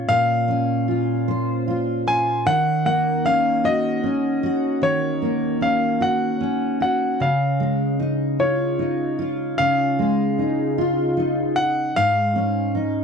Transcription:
0.00 0.48 C#4 medium
0.00 0.87 F4 medium
0.00 0.12 C#5 medium
0.08 2.46 A#2 medium
0.08 2.13 F5 loud
0.48 3.24 C#4 medium
0.88 1.66 F4 medium
1.28 2.06 C5 medium
1.68 2.54 F4 medium
2.07 2.54 C5 medium
2.07 2.48 G#5 loud
2.46 4.81 D#3 medium
2.46 2.85 F#5 loud
2.85 5.21 A#3 medium
2.85 3.26 F#5 loud
3.25 4.03 C#4 medium
3.25 3.66 F5 loud
3.64 4.42 F#4 medium
3.64 4.79 D#5 medium
4.03 5.61 C#4 medium
4.43 5.99 F#4 medium
4.82 7.23 D#3 medium
4.82 5.58 C#5 medium
5.22 7.29 A#3 medium
5.61 6.40 C#4 soft
5.61 5.99 F5 medium
6.00 6.79 F#4 medium
6.00 6.81 F#5 medium
6.40 7.99 C#4 medium
6.80 7.28 F#4 medium
6.80 7.18 F#5 medium
7.20 9.58 C#3 medium
7.20 7.97 F5 medium
7.60 9.98 G#3 medium
7.99 8.79 D#4 medium
8.39 9.17 F4 medium
8.39 9.55 C#5 medium
8.79 10.38 D#4 medium
9.19 10.77 F4 medium
9.58 11.96 C#3 medium
9.58 11.62 F5 loud
9.99 13.04 G#3 medium
10.39 11.17 D#4 medium
10.78 11.57 F4 medium
11.17 12.35 D#4 medium
11.56 11.97 F#5 loud
11.96 13.04 G#2 medium
11.96 12.71 F5 loud
12.36 13.04 C#4 medium
12.75 13.04 D#4 medium

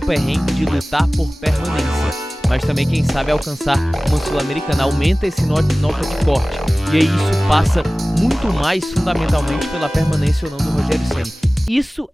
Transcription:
0.02 0.11 D4 medium
0.02 cross-stick soft
0.02 tambourine soft
0.16 0.32 A1 medium
0.16 0.28 D4 medium
0.16 tambourine loud
0.34 0.64 B1 loud
0.34 closed hi-hat medium
0.34 tambourine soft
0.48 snare loud
0.48 closed hi-hat medium
0.48 tambourine medium
0.67 0.79 E2 medium
0.67 tambourine soft
0.81 closed hi-hat soft
0.81 tambourine loud
1.00 1.90 D4 medium
1.00 kick loud
1.00 closed hi-hat medium
1.00 tambourine soft
1.13 kick medium
1.13 closed hi-hat medium
1.13 tambourine medium
1.32 tambourine soft
1.46 1.62 F#2 loud
1.46 2.42 B3 medium
1.46 2.42 D4 medium
1.46 2.42 F#4 medium
1.46 2.42 A4 loud
1.46 kick loud
1.46 closed hi-hat soft
1.46 tambourine loud
1.55 closed hi-hat medium
1.65 2.09 D2 loud
1.65 closed hi-hat medium
1.65 tambourine soft
1.78 snare loud
1.78 closed hi-hat medium
1.78 tambourine medium
1.97 tambourine soft
2.12 tambourine loud
2.30 closed hi-hat medium
2.30 tambourine soft
2.44 2.60 E1 loud
2.44 kick loud
2.44 closed hi-hat medium
2.44 tambourine medium
2.63 3.07 E1 loud
2.63 2.76 A4 medium
2.63 cross-stick soft
2.63 tambourine soft
2.76 tambourine loud
2.95 closed hi-hat medium
2.95 tambourine soft
3.09 3.40 E1 loud
3.09 snare loud
3.09 closed hi-hat medium
3.09 tambourine medium
3.28 tambourine soft
3.42 closed hi-hat soft
3.42 tambourine loud
3.61 3.69 E4 medium
3.61 closed hi-hat medium
3.61 tambourine soft
3.74 3.90 E2 loud
3.74 3.87 E4 medium
3.74 closed hi-hat medium
3.74 tambourine medium
3.93 4.38 E1 medium
3.93 tambourine soft
4.07 5.03 B3 medium
4.07 5.03 D4 medium
4.07 5.03 F#4 medium
4.07 5.03 G4 loud
4.07 kick loud
4.07 closed hi-hat soft
4.07 tambourine loud
4.16 closed hi-hat medium
4.26 4.35 F#4 medium
4.26 closed hi-hat medium
4.26 tambourine soft
4.40 4.52 F#4 medium
4.40 snare loud
4.40 closed hi-hat medium
4.40 tambourine medium
4.58 tambourine soft
4.72 5.03 D2 loud
4.72 tambourine loud
4.91 closed hi-hat medium
4.91 tambourine soft
5.04 kick loud
5.04 closed hi-hat medium
5.04 tambourine medium
5.24 cross-stick soft
5.24 tambourine soft
5.33 cross-stick soft
5.37 5.53 E1 medium
5.37 tambourine loud
5.44 cross-stick soft
5.55 5.86 G1 loud
5.55 5.70 F#4 medium
5.55 closed hi-hat medium
5.55 tambourine soft
5.70 snare loud
5.70 closed hi-hat medium
5.70 tambourine medium
5.89 6.01 B1 loud
5.89 tambourine soft
6.03 6.66 E1 medium
6.03 6.15 E4 medium
6.03 closed hi-hat soft
6.03 tambourine loud
6.21 6.31 E4 medium
6.21 kick loud
6.21 closed hi-hat medium
6.21 tambourine soft
6.35 kick medium
6.35 closed hi-hat medium
6.35 tambourine medium
6.54 tambourine soft
6.68 7.63 G2 medium
6.68 kick loud
6.68 closed hi-hat soft
6.68 tambourine loud
6.77 closed hi-hat medium
6.86 7.52 D4 medium
6.86 closed hi-hat medium
6.86 tambourine soft
7.01 snare loud
7.01 closed hi-hat medium
7.01 tambourine medium
7.19 7.64 B3 medium
7.19 7.64 D4 medium
7.19 7.64 E4 medium
7.19 7.64 A4 medium
7.19 tambourine soft
7.32 tambourine loud
7.51 closed hi-hat medium
7.51 tambourine soft
7.66 7.82 A1 loud
7.66 kick loud
7.66 closed hi-hat medium
7.66 tambourine medium
7.85 8.29 A1 medium
7.85 7.98 A4 medium
7.85 cross-stick soft
7.85 tambourine soft
7.99 tambourine medium
8.17 closed hi-hat medium
8.17 tambourine soft
8.31 8.61 A1 medium
8.31 snare loud
8.31 closed hi-hat medium
8.31 tambourine soft
8.50 tambourine soft
8.63 closed hi-hat soft
8.63 tambourine medium
8.82 8.91 E4 medium
8.82 closed hi-hat medium
8.82 tambourine soft
8.96 9.12 A1 medium
8.96 9.08 E4 medium
8.96 closed hi-hat medium
8.96 tambourine medium
9.15 9.59 A1 medium
9.15 tambourine soft
9.28 10.25 C4 medium
9.28 9.41 D4 medium
9.28 10.25 E4 medium
9.28 10.25 G4 medium
9.28 10.25 B4 loud
9.28 kick loud
9.28 closed hi-hat soft
9.28 tambourine medium
9.38 closed hi-hat medium
9.47 9.56 D4 medium
9.47 closed hi-hat medium
9.47 tambourine soft
9.61 snare loud
9.61 closed hi-hat medium
9.61 tambourine medium
9.81 tambourine soft
9.94 10.24 G1 loud
9.94 tambourine medium
10.13 closed hi-hat medium
10.13 tambourine soft
10.27 kick loud
10.27 closed hi-hat medium
10.27 tambourine soft
10.45 cross-stick soft
10.45 tambourine soft
10.59 10.75 A1 medium
10.59 tambourine loud
10.78 11.08 B1 loud
10.78 tambourine soft
10.92 snare loud
10.92 closed hi-hat medium
10.92 tambourine soft
11.11 11.22 E2 loud
11.11 tambourine soft
11.24 closed hi-hat soft
11.24 tambourine loud
11.43 kick loud
11.43 closed hi-hat medium
11.43 tambourine soft
11.57 kick medium
11.57 closed hi-hat medium
11.57 tambourine medium

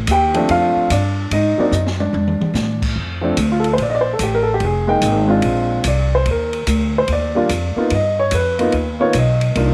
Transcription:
0.07 0.47 D#2 medium
0.07 0.48 G4 medium
0.07 kick soft
0.07 hi-hat pedal medium
0.07 ride medium
0.12 0.48 G5 loud
0.34 0.87 F3 medium
0.34 0.87 A3 medium
0.34 0.88 C4 medium
0.34 0.88 D4 medium
0.34 ride medium
0.49 0.74 F2 medium
0.49 0.88 F4 medium
0.49 0.92 F5 loud
0.49 kick soft
0.49 ride medium
0.76 muted upright bass stroke soft
0.90 1.30 G2 medium
0.90 1.30 D4 medium
0.90 1.29 D5 medium
0.90 kick soft
0.90 hi-hat pedal medium
0.90 ride medium
1.31 1.56 G#2 medium
1.31 1.58 D#4 medium
1.31 1.60 D#5 loud
1.31 kick soft
1.31 ride medium
1.58 1.71 F#3 medium
1.58 1.71 A#3 medium
1.58 1.72 C4 medium
1.58 1.72 D#4 medium
1.58 1.72 D5 medium
1.58 muted upright bass stroke soft
1.62 1.73 D4 medium
1.71 2.12 F#2 medium
1.71 1.79 D#5 medium
1.71 hi-hat pedal medium
1.75 1.81 D#4 medium
1.87 snare medium
2.00 2.79 D4 medium
2.00 2.78 D5 medium
2.00 high tom medium
2.13 2.39 F2 medium
2.13 high tom medium
2.28 mid tom medium
2.41 muted upright bass stroke soft
2.41 mid tom loud
2.54 2.94 A2 medium
2.54 snare medium
2.54 hi-hat pedal medium
2.82 kick medium
2.82 crash medium
2.96 3.36 F2 medium
3.21 3.35 F3 medium
3.21 3.35 A3 medium
3.21 3.36 C4 medium
3.21 3.36 D4 medium
3.37 3.77 D2 medium
3.37 kick soft
3.37 hi-hat pedal medium
3.37 ride medium
3.52 3.65 F4 medium
3.60 3.69 A4 medium
3.64 ride soft
3.73 3.79 C5 medium
3.78 4.18 A#1 medium
3.78 kick soft
3.78 ride medium
3.82 3.89 D5 medium
3.90 3.93 D#5 medium
3.95 4.07 D5 medium
4.01 4.10 C5 medium
4.13 4.20 A4 medium
4.19 4.59 A1 medium
4.19 kick soft
4.19 hi-hat pedal medium
4.19 ride medium
4.23 4.35 G4 medium
4.35 4.47 A#4 medium
4.43 4.52 A4 medium
4.54 4.61 G4 medium
4.60 5.01 F1 medium
4.60 kick soft
4.60 ride medium
4.65 5.41 G#4 medium
4.87 5.26 G#3 medium
4.87 5.27 A#3 medium
4.87 5.27 D#4 medium
4.87 5.27 G5 medium
5.02 5.42 G#1 loud
5.02 kick soft
5.02 hi-hat pedal medium
5.02 ride medium
5.28 5.81 G#3 medium
5.28 5.81 C4 medium
5.28 5.82 D4 medium
5.28 5.82 F4 medium
5.42 5.83 A#1 medium
5.42 kick soft
5.42 ride medium
5.84 6.25 C2 medium
5.84 6.13 D5 medium
5.84 kick soft
5.84 hi-hat pedal medium
5.84 ride medium
6.15 6.27 C5 medium
6.26 6.66 D#2 medium
6.26 kick soft
6.26 ride medium
6.31 6.93 A#4 medium
6.53 ride soft
6.67 7.07 D2 loud
6.67 kick soft
6.67 hi-hat pedal medium
6.67 ride medium
6.98 7.10 C5 medium
7.08 7.48 D#2 medium
7.08 kick soft
7.08 ride medium
7.13 7.75 D5 medium
7.35 7.48 G3 medium
7.35 7.48 A#3 medium
7.35 7.49 D4 medium
7.35 7.49 F4 medium
7.49 7.75 F2 medium
7.49 kick soft
7.49 hi-hat pedal medium
7.49 ride medium
7.76 7.89 A#3 medium
7.76 7.90 B3 medium
7.76 7.90 D#4 medium
7.76 7.90 F4 medium
7.76 muted upright bass stroke soft
7.90 8.31 G2 medium
7.90 kick soft
7.90 ride medium
7.95 8.20 D#5 medium
8.19 8.32 C#5 medium
8.31 8.72 F2 medium
8.31 8.98 B4 medium
8.31 kick soft
8.31 hi-hat pedal medium
8.31 ride medium
8.59 8.72 A#3 medium
8.59 8.72 B3 medium
8.59 8.72 D#4 medium
8.59 8.73 F4 medium
8.59 ride soft
8.72 9.13 D#2 medium
8.72 kick soft
8.72 ride medium
9.00 9.13 A#3 medium
9.00 9.13 B3 medium
9.00 9.14 D#4 medium
9.00 9.14 F4 medium
9.00 9.14 C#5 medium
9.13 9.55 B1 medium
9.13 kick soft
9.13 hi-hat pedal medium
9.13 ride medium
9.18 9.73 D#5 medium
9.41 ride medium
9.55 9.73 C2 medium
9.55 9.73 A#3 medium
9.55 9.73 D4 medium
9.55 9.73 D#4 medium
9.55 9.73 F4 medium
9.55 kick soft
9.55 ride medium

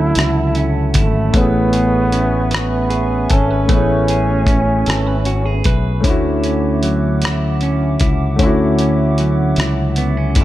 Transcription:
0.00 0.12 D2 medium
0.00 1.34 D3 medium
0.00 1.33 F#3 medium
0.00 1.29 A3 soft
0.00 0.56 C#4 medium
0.00 1.28 C#4 soft
0.00 0.15 E4 medium
0.00 0.70 E4 loud
0.00 1.30 E4 medium
0.00 1.36 F4 soft
0.00 1.35 F#4 soft
0.00 1.30 A4 medium
0.00 1.33 A4 medium
0.00 1.30 E5 medium
0.00 1.30 F#5 medium
0.00 1.30 A5 medium
0.15 0.97 C#2 medium
0.15 0.94 E4 medium
0.15 cross-stick medium
0.15 closed hi-hat medium
0.55 2.12 C#4 medium
0.55 closed hi-hat soft
0.94 1.30 G#1 medium
0.94 1.73 E4 medium
0.94 kick medium
0.94 closed hi-hat medium
1.00 1.39 A3 medium
1.31 3.26 A1 medium
1.31 3.63 A3 medium
1.31 3.69 A3 medium
1.31 3.65 B3 medium
1.31 2.50 B4 medium
1.31 6.00 B4 medium
1.31 6.00 E5 medium
1.31 6.00 G#5 medium
1.31 6.00 C#6 medium
1.31 kick medium
1.31 closed hi-hat medium
1.36 2.53 B3 loud
1.36 3.66 C#4 medium
1.36 3.67 E4 soft
1.40 3.68 G#4 medium
1.73 2.89 G#4 medium
1.73 closed hi-hat soft
2.12 4.48 C#4 medium
2.12 closed hi-hat medium
2.51 3.30 B4 medium
2.51 cross-stick medium
2.51 closed hi-hat medium
2.57 3.35 B3 medium
2.90 4.08 G#4 medium
2.90 closed hi-hat soft
3.30 3.66 G#1 medium
3.30 3.51 A4 medium
3.30 kick medium
3.30 closed hi-hat medium
3.34 3.71 C#4 medium
3.51 3.68 B4 soft
3.66 4.83 A1 medium
3.66 5.99 A3 soft
3.66 6.83 A3 medium
3.66 6.00 B3 soft
3.66 4.87 B4 medium
3.66 kick loud
3.66 closed hi-hat medium
3.71 6.01 C#4 medium
3.71 5.63 C#4 medium
3.71 6.02 E4 soft
3.75 6.03 G#4 medium
4.08 5.26 G#4 medium
4.08 closed hi-hat medium
4.47 6.44 C#4 medium
4.47 kick medium
4.47 closed hi-hat medium
4.86 5.61 G#1 medium
4.86 5.07 A4 medium
4.86 cross-stick medium
4.86 closed hi-hat medium
5.07 5.65 B4 medium
5.25 5.46 F#4 medium
5.25 closed hi-hat soft
5.46 6.04 G#4 soft
5.64 6.01 B1 medium
5.64 6.12 B4 medium
5.64 kick medium
5.64 closed hi-hat medium
6.00 8.34 A3 medium
6.00 8.35 C#4 medium
6.00 10.44 C#4 medium
6.00 10.44 E5 medium
6.00 10.44 F#5 medium
6.00 10.44 D6 medium
6.00 kick loud
6.04 7.96 D2 medium
6.04 8.40 D3 medium
6.04 7.23 E4 medium
6.04 8.37 E4 medium
6.04 closed hi-hat medium
6.10 8.38 F#4 medium
6.44 7.62 C#4 medium
6.44 closed hi-hat soft
6.83 9.18 F#3 soft
6.83 closed hi-hat soft
7.22 8.02 E4 medium
7.22 cross-stick medium
7.22 closed hi-hat medium
7.61 8.80 C#4 soft
7.61 closed hi-hat soft
8.00 8.36 C#2 medium
8.00 8.41 E4 medium
8.00 kick medium
8.00 closed hi-hat medium
8.36 9.53 D2 medium
8.36 10.44 A3 medium
8.36 10.44 C#4 medium
8.36 kick medium
8.36 closed hi-hat medium
8.41 10.44 D3 medium
8.41 9.58 E4 medium
8.41 10.44 E4 medium
8.46 10.44 F#4 medium
8.79 9.97 C#4 medium
8.79 closed hi-hat medium
9.18 10.44 F#3 medium
9.18 closed hi-hat medium
9.56 10.38 C#2 medium
9.56 10.36 E4 medium
9.56 cross-stick medium
9.56 closed hi-hat medium
9.96 10.17 B3 medium
9.96 closed hi-hat medium
10.17 10.44 C#4 soft
10.35 10.44 G#1 medium
10.35 10.44 A3 medium
10.35 10.44 E4 medium
10.35 kick medium
10.35 closed hi-hat medium

